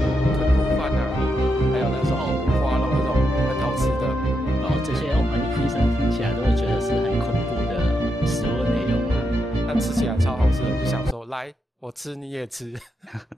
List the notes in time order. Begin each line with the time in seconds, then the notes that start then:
Already playing: G2 C3 C4 D#4 C5 D#5, sub drop
0.02 C2 C3 C5
0.24 C2 C3 C5, taiko mid
0.47 C2 C3 C5, taiko
0.69 C2 C3 C5
0.91 C2 C3 C5
1.12 C2 C3 D#4 C5 G5, taiko
1.16 G4
1.36 C2 C3 C4 C5
1.59 C2 C3 A#3 C5
1.79 C2 C3 A3 F4 C5 F5
2.03 C2 C3 G3 C5, taiko mid
2.25 C2 C3 A3 C5
2.47 C2 C3 G3 D#4 C5 D#5, taiko
2.70 C2 C3 A#3 C5
2.91 C2 C3 A3 C5, taiko mid
3.13 C2 C3 G3 D4 C5 D5, taiko
3.36 C2 C3 C5
3.58 C2 C3 C5
3.79 C2 C3 A3 C4 C5, taiko
4.02 C2 C3 G3 C5
4.24 C2 C3 A3 C5
4.44 C2 C3 G3 D#4 C5 D#5
4.68 C2 C3 A#3 C5, taiko mid
4.89 C2 C3 C4 C5
5.10 A#1 A#2 D4 F4 D5 F5, taiko
5.14 A#3
5.32 A#1 A#2 D5
5.55 A#1 A#2 D5, taiko mid
5.77 A#1 A#2 A#3 D5, taiko
6.00 A#1 A#2 C4 D5
6.22 A#1 A#2 D4 D5
6.44 A#1 A#2 A#3 G4 D5 G5, taiko
6.66 A#1 A#2 D5
6.89 A#1 A#2 D5
7.11 A#1 A#2 C4 F4 D5 F5
7.32 A#1 A#2 A#3 D5, taiko mid
7.54 A#1 A#2 G3 D5
7.76 A#1 A#2 F3 D4 D5, taiko
7.99 A#1 A#2 G3 D5
8.21 A#1 A#2 F3 D5, taiko mid
8.42 A#1 A#2 F3 C4 C5 D5, taiko
8.64 A#1 A#2 D5
8.87 A#1 A#2 D5
9.09 A#1 A#2 G3 A#3 A#4 D5, taiko
9.31 A#1 A#2 F3 D5
9.53 A#1 A#2 D4 D5
9.74 A#1 A#2 C4 D5, taiko high
9.96 A#1 A#2 A#3 D5, taiko high
10.18 A#1 A#2 A3 D5, taiko low
10.39 C2 C3 G3 D#4 C5 D#5, taiko
10.62 C2 C3 C5
10.83 C2 C3 C5
11.06 C2 C3 A#3 G4 C5 G5, taiko